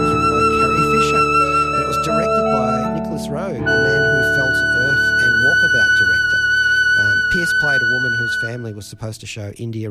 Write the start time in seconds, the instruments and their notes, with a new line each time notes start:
Already playing: harp D2, tin whistle E6
0.11 harp A2
0.76 harp D3
1.40 harp C#5
1.73 harp D5
2.08 harp A3 E5
2.46 harp F#5
2.83 harp F#3 A5
3.58 harp D2 A2
3.62 harp D4 F#4, tin whistle F#6
3.67 harp E5 A5